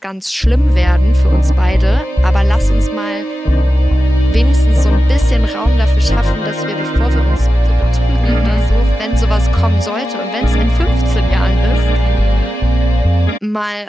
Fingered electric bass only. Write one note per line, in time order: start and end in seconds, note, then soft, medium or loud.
0.43 0.82 C2 medium
0.86 1.70 C2 medium
1.73 1.95 A#1 medium
2.17 2.56 C2 medium
2.60 2.82 G1 medium
3.47 3.86 C2 medium
3.91 4.30 C2 medium
4.34 5.17 C2 medium
5.21 5.43 A#1 medium
5.65 6.04 C2 medium
6.09 6.31 G1 medium
6.95 7.34 C2 medium
7.39 7.78 A#1 medium
7.82 8.65 A#1 medium
8.69 8.91 G#1 medium
9.12 9.51 A#1 medium
9.56 9.78 F2 medium
10.43 10.82 A#1 medium
10.87 11.26 A#1 medium
11.30 12.13 A#1 medium
12.18 12.39 G#1 medium
12.62 13.00 A#1 medium
13.05 13.26 F2 medium